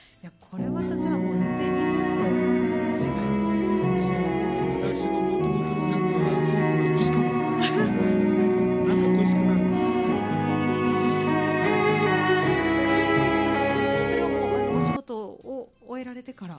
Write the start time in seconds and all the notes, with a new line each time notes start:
0.58 B1
0.77 F#2
0.99 F#3 D#4
1.20 F#4
1.39 B1 D#3 F#4
1.59 F#2
1.78 D#4
1.99 F#4
2.18 B1 B3 D#4
2.39 F#2
2.60 A#3 D#4
2.80 F#4
3.01 C#2 G#3 E4
3.21 C#3
3.42 E4
3.61 F#4
3.82 C#2 F#3 F#4
4.01 C#3
4.22 E4 G#4
4.41 F#4
4.61 C#2 A#4
4.81 C#3
5.01 E4 G#4
5.20 F#4
5.39 D#2 F#4
5.58 D#3
5.77 F#3 D#4
5.98 F#4
6.18 D#2 D#3 G#4
6.39 D#3
6.59 D#4 F#4
6.80 F#4
7.00 D#2 B3
7.20 D#3
7.39 A#3 D#4
7.60 F#4
7.78 B1 G#3 D#4
7.97 F#2
8.17 D#4
8.37 F#4
8.56 B1 F#3 D#4
8.77 F#2
8.96 C#4 D#4
9.15 F#4
9.34 B1 D#4
9.53 F#2
9.71 A#3 D#4 F#4
9.91 F#4
10.10 G#2 B3 G#4
10.29 D#3
10.48 D#4 F#4
10.67 F#4
10.86 G#2
11.07 D#3
11.26 D#4
11.46 F#4
11.66 G#2 F#4 G#4
11.86 D#3
12.05 D#4 F#4
12.23 F#4
12.43 C#2 E4 G#4
12.60 G#2
12.79 C#4
12.97 G#4
13.16 C#2
13.34 G#2
13.54 C#4
13.74 G#4
13.93 C#2 A#4
14.12 G#2
14.31 C#4 G#4
14.50 G#4
14.70 E2 A#3 F#4
14.90 E3